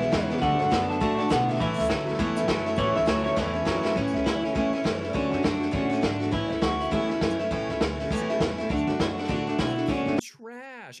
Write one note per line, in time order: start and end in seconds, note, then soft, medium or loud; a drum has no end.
0.00 0.11 B1 medium
0.00 0.11 E2 medium
0.00 0.12 B2 loud
0.00 0.10 E3 medium
0.00 0.11 G#3 medium
0.00 0.12 B3 medium
0.00 0.12 E4 medium
0.00 0.28 E5 loud
0.00 snare soft
0.12 0.39 E2 medium
0.12 0.41 E2 medium
0.12 0.40 C#3 loud
0.12 0.30 E3 medium
0.12 0.30 G#3 medium
0.12 0.30 B3 medium
0.12 0.29 E4 medium
0.12 kick medium
0.12 snare loud
0.12 hi-hat pedal medium
0.30 0.41 E3 medium
0.30 0.42 G#3 medium
0.30 0.42 B3 medium
0.30 0.42 E4 medium
0.30 snare soft
0.36 snare soft
0.42 0.59 D2 loud
0.42 0.60 D3 medium
0.42 0.60 A3 medium
0.42 0.59 D4 medium
0.42 0.58 F#4 medium
0.42 0.88 F#5 loud
0.42 kick loud
0.42 snare soft
0.59 0.71 F#2 loud
0.59 0.70 A3 soft
0.59 0.72 D4 medium
0.59 0.71 F#4 medium
0.59 snare soft
0.71 1.00 F#2 loud
0.71 0.89 D3 medium
0.71 0.90 A3 medium
0.71 0.99 B3 loud
0.71 0.89 D4 medium
0.71 0.87 F#4 medium
0.71 kick medium
0.71 snare loud
0.71 hi-hat pedal medium
0.88 1.00 A3 soft
0.88 1.00 D4 soft
0.88 1.01 F#4 medium
0.88 1.18 A5 loud
0.88 snare soft
1.00 1.29 A2 medium
1.00 1.19 D3 medium
1.00 1.19 A3 medium
1.00 1.19 D4 medium
1.00 1.17 F#4 loud
1.00 kick loud
1.00 snare soft
1.19 1.30 A3 soft
1.19 1.31 D4 medium
1.19 1.30 F#4 medium
1.19 1.30 A5 medium
1.19 snare soft
1.30 1.59 B2 loud
1.30 1.48 D3 medium
1.30 1.49 A3 medium
1.30 1.58 B3 medium
1.30 1.48 D4 medium
1.30 1.47 F#4 medium
1.30 1.49 F#5 loud
1.30 kick medium
1.30 snare loud
1.30 hi-hat pedal medium
1.49 1.60 A3 soft
1.49 1.60 D4 medium
1.49 1.60 F#4 medium
1.49 1.60 E5 loud
1.49 snare soft
1.55 snare soft
1.60 1.77 A1 medium
1.60 1.78 A2 medium
1.60 1.78 E3 medium
1.60 1.79 A3 medium
1.60 1.79 C#4 medium
1.60 1.77 E4 medium
1.60 2.18 E5 medium
1.60 kick loud
1.60 snare soft
1.78 1.89 C#2 loud
1.78 1.89 A3 medium
1.78 1.90 C#4 medium
1.78 1.90 E4 medium
1.78 snare soft
1.89 2.18 D2 loud
1.89 2.16 A2 medium
1.89 2.07 E3 medium
1.89 2.17 F#3 medium
1.89 2.08 A3 medium
1.89 2.07 C#4 medium
1.89 2.05 E4 medium
1.89 kick medium
1.89 snare loud
1.89 hi-hat pedal medium
2.07 2.19 A3 medium
2.07 2.19 C#4 medium
2.07 2.19 E4 medium
2.07 snare soft
2.13 snare soft
2.19 2.47 E2 loud
2.19 2.37 A2 loud
2.19 2.37 E3 loud
2.19 2.37 A3 loud
2.19 2.37 C#4 loud
2.19 2.35 E4 loud
2.19 kick loud
2.19 snare soft
2.37 2.48 A3 medium
2.37 2.49 C#4 medium
2.37 2.48 E4 medium
2.37 snare soft
2.48 2.76 F#2 loud
2.48 2.76 A2 medium
2.48 2.66 E3 medium
2.48 2.76 F#3 medium
2.48 2.67 A3 medium
2.48 2.66 C#4 medium
2.48 2.65 E4 medium
2.48 kick medium
2.48 snare loud
2.48 hi-hat pedal medium
2.66 2.77 A3 medium
2.66 2.78 C#4 medium
2.66 2.78 E4 medium
2.66 snare soft
2.77 2.95 A1 loud
2.77 2.96 A2 medium
2.77 2.96 E3 medium
2.77 2.96 A3 medium
2.77 2.96 C#4 medium
2.77 2.94 E4 medium
2.77 2.95 C#5 loud
2.77 kick loud
2.77 snare soft
2.95 3.07 C#2 loud
2.95 3.06 A3 soft
2.95 3.07 C#4 medium
2.95 3.07 E4 medium
2.95 3.07 E5 loud
2.95 snare soft
3.06 3.35 D2 loud
3.06 3.35 A2 medium
3.06 3.25 E3 medium
3.06 3.35 F#3 medium
3.06 3.25 A3 medium
3.06 3.25 C#4 medium
3.06 3.23 E4 medium
3.06 3.23 C#5 medium
3.06 kick medium
3.06 snare loud
3.06 hi-hat pedal loud
3.24 3.36 A3 soft
3.24 3.36 C#4 medium
3.24 3.36 E4 medium
3.24 3.36 C#5 loud
3.24 snare soft
3.36 3.65 E2 loud
3.36 3.55 A2 loud
3.36 3.55 E3 medium
3.36 3.55 A3 medium
3.36 3.54 C#4 loud
3.36 3.52 E4 medium
3.36 kick loud
3.36 snare medium
3.53 3.65 A3 medium
3.53 3.66 C#4 medium
3.53 3.66 E4 medium
3.65 3.94 F#2 medium
3.65 3.94 A2 medium
3.65 3.84 E3 medium
3.65 3.94 F#3 loud
3.65 3.84 A3 medium
3.65 3.84 C#4 medium
3.65 3.83 E4 medium
3.65 kick medium
3.65 snare loud
3.65 hi-hat pedal medium
3.84 3.96 A3 medium
3.84 3.97 C#4 medium
3.84 3.96 E4 medium
3.84 snare medium
3.96 4.13 A1 loud
3.96 4.14 A2 medium
3.96 4.14 E3 medium
3.96 4.15 A3 medium
3.96 4.27 C#4 medium
3.96 4.14 C#4 medium
3.96 4.13 E4 medium
3.96 kick loud
3.96 snare soft
4.14 4.25 C#2 medium
4.14 4.24 A3 soft
4.14 4.25 C#4 medium
4.14 4.26 E4 medium
4.14 snare soft
4.24 4.54 D2 medium
4.24 4.43 E3 medium
4.24 4.44 A3 medium
4.24 4.43 C#4 medium
4.24 4.43 E4 medium
4.24 4.41 E4 medium
4.24 kick medium
4.24 snare loud
4.24 hi-hat pedal medium
4.42 4.54 A3 soft
4.42 4.55 C#4 medium
4.42 4.55 C#4 soft
4.42 4.55 E4 medium
4.42 snare soft
4.55 4.83 E2 medium
4.55 4.73 A2 medium
4.55 4.73 E3 medium
4.55 4.73 A3 medium
4.55 4.73 C#4 medium
4.55 4.72 E4 medium
4.55 kick loud
4.55 snare soft
4.73 4.84 A3 medium
4.73 4.84 C#4 medium
4.73 4.79 C#4 medium
4.73 4.85 E4 medium
4.73 snare soft
4.84 5.13 F#2 loud
4.84 5.02 E3 medium
4.84 5.03 A3 medium
4.84 5.02 C#4 medium
4.84 5.14 E4 medium
4.84 5.00 E4 medium
4.84 kick medium
4.84 snare loud
4.84 hi-hat pedal medium
5.02 5.13 A3 soft
5.02 5.15 C#4 soft
5.02 5.14 E4 medium
5.02 snare soft
5.13 5.32 D2 medium
5.13 5.32 D3 medium
5.13 5.32 A3 medium
5.13 5.44 C#4 medium
5.13 5.32 D4 medium
5.13 5.30 F#4 medium
5.13 kick loud
5.13 snare soft
5.31 5.43 F#2 medium
5.31 5.43 A3 soft
5.31 5.43 D4 medium
5.31 5.44 F#4 medium
5.31 snare soft
5.43 5.72 F#2 medium
5.43 5.61 D3 medium
5.43 5.61 A3 medium
5.43 5.60 D4 medium
5.43 5.72 D4 medium
5.43 5.59 F#4 medium
5.43 kick medium
5.43 snare loud
5.43 hi-hat pedal medium
5.60 5.71 A3 soft
5.60 5.72 D4 soft
5.60 5.72 F#4 soft
5.60 snare soft
5.71 6.02 A2 medium
5.71 5.91 D3 medium
5.71 5.91 A3 medium
5.71 6.03 C#4 medium
5.71 5.90 D4 medium
5.71 5.88 F#4 loud
5.71 kick loud
5.71 snare soft
5.90 6.01 A3 soft
5.90 6.02 D4 medium
5.90 6.02 F#4 medium
5.90 snare soft
6.01 6.31 G#1 medium
6.01 6.20 D3 medium
6.01 6.21 A3 medium
6.01 6.20 D4 medium
6.01 6.34 D4 medium
6.01 6.19 F#4 medium
6.01 kick medium
6.01 snare loud
6.01 hi-hat pedal medium
6.20 6.31 A3 soft
6.20 6.32 D4 medium
6.20 6.32 F#4 medium
6.20 snare soft
6.31 6.50 A1 medium
6.31 6.50 A2 medium
6.31 6.50 E3 medium
6.31 6.51 A3 medium
6.31 6.49 C#4 medium
6.31 6.62 E4 loud
6.31 6.49 E4 medium
6.31 kick loud
6.31 snare soft
6.50 6.62 C#2 loud
6.50 6.61 A3 soft
6.50 6.62 C#4 soft
6.50 6.62 E4 medium
6.50 snare soft
6.61 6.90 D2 medium
6.61 6.80 E3 medium
6.61 6.81 A3 medium
6.61 6.80 C#4 medium
6.61 6.79 E4 medium
6.61 6.91 F#4 loud
6.61 kick medium
6.61 snare loud
6.61 hi-hat pedal medium
6.80 6.91 A3 soft
6.80 6.91 C#4 medium
6.80 6.92 E4 medium
6.80 snare soft
6.91 7.20 E2 medium
6.91 7.10 A2 medium
6.91 7.10 E3 medium
6.91 7.10 A3 medium
6.91 7.10 C#4 medium
6.91 7.36 E4 loud
6.91 7.08 E4 loud
6.91 kick loud
6.91 snare soft
7.09 7.21 A3 soft
7.09 7.21 C#4 medium
7.09 7.21 E4 medium
7.09 snare soft
7.21 7.50 F#2 medium
7.21 7.39 E3 medium
7.21 7.40 A3 medium
7.21 7.39 C#4 medium
7.21 7.38 E4 medium
7.21 kick medium
7.21 snare loud
7.21 hi-hat pedal medium
7.39 7.50 A3 medium
7.39 7.51 C#4 medium
7.39 7.51 E4 medium
7.39 snare soft
7.51 7.68 A1 medium
7.51 7.69 A2 medium
7.51 7.69 E3 medium
7.51 7.69 A3 medium
7.51 7.70 C#4 medium
7.51 7.69 E4 medium
7.51 kick loud
7.51 snare soft
7.69 7.80 C#2 medium
7.69 7.81 A3 medium
7.69 7.82 C#4 medium
7.69 7.81 E4 medium
7.69 snare soft
7.80 8.09 D2 medium
7.80 7.99 E3 medium
7.80 8.00 A3 medium
7.80 8.00 C#4 medium
7.80 7.98 E4 medium
7.80 kick medium
7.80 snare loud
7.80 hi-hat pedal medium
7.99 8.11 A3 medium
7.99 8.12 C#4 medium
7.99 8.11 E4 medium
7.99 snare soft
8.10 8.39 E2 medium
8.10 8.29 A2 medium
8.10 8.29 E3 loud
8.10 8.30 A3 loud
8.10 8.30 C#4 loud
8.10 8.28 E4 medium
8.10 kick loud
8.10 snare soft
8.29 8.41 A3 medium
8.29 8.41 C#4 medium
8.29 8.41 E4 medium
8.29 snare soft
8.40 8.68 E2 medium
8.40 8.59 E3 medium
8.40 8.59 A3 medium
8.40 8.59 C#4 medium
8.40 8.57 E4 medium
8.40 kick medium
8.40 snare loud
8.40 hi-hat pedal medium
8.58 8.69 A3 medium
8.58 8.70 C#4 medium
8.58 8.70 E4 medium
8.58 snare soft
8.69 8.87 D2 medium
8.69 8.88 D3 medium
8.69 8.88 A3 medium
8.69 8.88 D4 medium
8.69 9.01 D4 medium
8.69 8.86 F#4 medium
8.69 kick loud
8.69 snare soft
8.87 8.99 F#2 loud
8.87 8.99 A3 soft
8.87 9.00 D4 soft
8.87 8.99 F#4 medium
8.87 snare soft
8.99 9.28 F#2 medium
8.99 9.17 D3 medium
8.99 9.18 A3 medium
8.99 9.18 D4 medium
8.99 9.06 E4 medium
8.99 9.17 F#4 medium
8.99 kick medium
8.99 snare loud
8.99 hi-hat pedal medium
9.18 9.28 A3 soft
9.18 9.29 D4 soft
9.18 9.29 D4 medium
9.18 9.29 F#4 medium
9.18 snare soft
9.24 snare soft
9.28 9.57 A2 medium
9.28 9.47 D3 medium
9.28 9.47 A3 medium
9.28 9.47 D4 medium
9.28 9.60 D4 medium
9.28 9.46 F#4 medium
9.28 kick loud
9.28 snare soft
9.47 9.58 A3 soft
9.47 9.59 D4 medium
9.47 9.59 F#4 medium
9.47 snare soft
9.58 9.87 B2 medium
9.58 9.77 D3 medium
9.58 9.77 A3 medium
9.58 9.76 D4 medium
9.58 9.89 E4 medium
9.58 9.75 F#4 medium
9.58 kick medium
9.58 snare medium
9.58 hi-hat pedal medium
9.76 9.87 A3 soft
9.76 9.88 D4 medium
9.76 9.88 F#4 medium
9.76 snare soft
9.88 10.06 D2 medium
9.88 10.06 D3 medium
9.88 10.07 A3 medium
9.88 10.18 C#4 medium
9.88 10.06 D4 medium
9.88 10.04 F#4 medium
9.88 kick loud
9.88 snare soft
10.06 10.17 F#2 medium
10.06 10.16 A3 soft
10.06 10.17 D4 medium
10.06 10.18 F#4 medium
10.06 snare soft